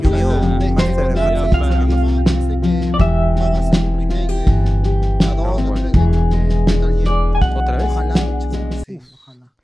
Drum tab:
SD |o-ooo-o-ooooo-oo|o-ooo-o-ooooo-oo|ooooo-o-o-o-o-oo|
BD |o-------o-------|o-------o-------|o-------o-------|